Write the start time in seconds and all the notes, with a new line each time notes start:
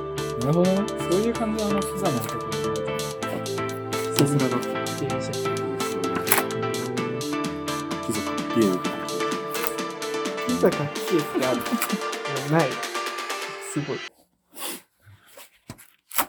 Already playing: D2 D3 E3 E4 G4 A4 D5 D6
0.17 D3 A3 D4 E4 A4 C5 D5 D6, open hi-hat
0.30 closed hi-hat
0.41 E4 A4 D5 D6, closed hi-hat
0.53 closed hi-hat
0.64 D3 A3 D4 E4 G4 A4, open hi-hat
0.76 E4 A4 D5 D6, closed hi-hat
0.88 D5, closed hi-hat
0.99 D3 A3 D4 E4 A4 D5 D6
1.12 open hi-hat
1.24 closed hi-hat
1.34 D3 A3 D4 E4 A4 D5 D6, closed hi-hat
1.59 A4, open hi-hat
1.70 D3 A3 D4 E4 A4 D5 D6, closed hi-hat
1.82 closed hi-hat
2.05 D3 A3 D4 E4 A4 A#4 C5 D5 D6, open hi-hat
2.17 closed hi-hat
2.29 E4 A4 D5 D6, closed hi-hat
2.41 closed hi-hat
2.52 D3 A3 D4 E4 A4, open hi-hat
2.64 E4 A4 D5 D6, closed hi-hat
2.76 C5, closed hi-hat
2.87 D3 A3 D4 E4 A4 D5 D6
2.99 open hi-hat
3.11 closed hi-hat
3.22 A2 E3 A3 C4 E4 G4 A4 C5 E5 E6, closed hi-hat
3.46 G4, open hi-hat
3.57 A2 A3 C4 E4 G4 A4 E5 E6, closed hi-hat
3.69 closed hi-hat
3.92 A2 A3 C4 E4 G4 A4 E5 E6, open hi-hat
4.05 closed hi-hat
4.16 C4 E4 G4 A4 E5 E6, closed hi-hat
4.28 closed hi-hat
4.39 A2 A3 C4 E4 G4, open hi-hat
4.51 C4 E4 G4 A4 E5 E6, closed hi-hat
4.63 C5, closed hi-hat
4.74 A2 A3 C4 E4 G4 A4 E5 E6
4.86 open hi-hat
4.98 closed hi-hat
5.09 A2 A3 C4 E4 G4 A4 C5 E5 E6, closed hi-hat
5.33 G4, open hi-hat
5.45 A2 A3 C4 E4 G4 A4 E5 E6, closed hi-hat
5.57 closed hi-hat
5.80 A2 A3 C4 E4 G4 A4 E5 E6, open hi-hat
5.92 closed hi-hat
6.04 C4 E4 G4 A4 E5 E6, closed hi-hat
6.15 closed hi-hat
6.26 A2 A3 C4 E4 G4, open hi-hat
6.39 C4 E4 G4 A4 E5 E6, closed hi-hat
6.51 A4, closed hi-hat
6.62 A2 A3 C4 E4 G4 A4 E5 E6
6.74 open hi-hat
6.86 closed hi-hat
6.97 D2 D3 E3 A3 D4 E4 A4 D5 D6, snare, closed hi-hat, riser
7.21 D4, open hi-hat
7.32 D3 A3 D4 E4 A4 D5 D6, closed hi-hat
7.45 snare, closed hi-hat
7.67 D3 A3 D4 E4 A4 C5 D5 D6, open hi-hat
7.80 closed hi-hat
7.91 E4 A4 D5 D6, snare, closed hi-hat
8.03 closed hi-hat
8.14 D3 A3 D4 E4 A4, open hi-hat
8.27 E4 A4 D5 D6, closed hi-hat
8.38 D5, snare, closed hi-hat
8.49 D3 A3 D4 E4 A4 D5 D6
8.62 open hi-hat
8.73 closed hi-hat
8.84 D3 A3 D4 E4 A4 D5 D6, snare, closed hi-hat
9.09 A4, open hi-hat
9.20 D3 A3 D4 E4 A4 D5 D6, closed hi-hat
9.32 snare, closed hi-hat
9.55 D3 A3 D4 E4 A4 A#4 C5 D5 D6, open hi-hat
9.67 closed hi-hat
9.79 E4 A4 D5 D6, snare, closed hi-hat
9.90 closed hi-hat
10.02 D3 A3 D4 E4 A4, open hi-hat
10.14 E4 A4 D5 D6, closed hi-hat
10.26 D5, snare, closed hi-hat
10.36 D3 A3 D4 E4 A4 D5 D6
10.49 open hi-hat
10.61 closed hi-hat
10.72 G2 D3 A#3 D4 F4 G4 D5 D6, snare, closed hi-hat
10.96 A4, snare, open hi-hat
11.07 G2 A#3 D4 F4 G4 D5 D6, closed hi-hat
11.19 snare, closed hi-hat
11.42 G2 A#3 D4 F4 G4 A4 A#4 D5 D6, snare, open hi-hat
11.54 closed hi-hat
11.66 A#3 D4 F4 G4 D5 D6, snare, closed hi-hat
11.78 closed hi-hat
11.89 G2 A#3 D4 F4 G4 A4, snare, open hi-hat
12.01 A#3 D4 F4 G4 D5 D6, closed hi-hat
12.13 A#4, snare, closed hi-hat
12.24 G2 A#3 D4 F4 G4 D5 D6
12.37 snare, open hi-hat
12.48 closed hi-hat
12.59 G2 A#3 D4 F4 G4 A#4 D5 D6, snare, closed hi-hat
12.72 snare, closed hi-hat
12.83 F4, snare, open hi-hat
12.95 G2 A#3 D4 F4 G4 D5 D6, snare, closed hi-hat
13.07 snare, closed hi-hat
13.19 snare, closed hi-hat
13.30 G2 A#3 D4 F4 G4 A4 D5 D6, snare, open hi-hat
13.42 snare, closed hi-hat
13.54 reverse cymbal
13.77 F4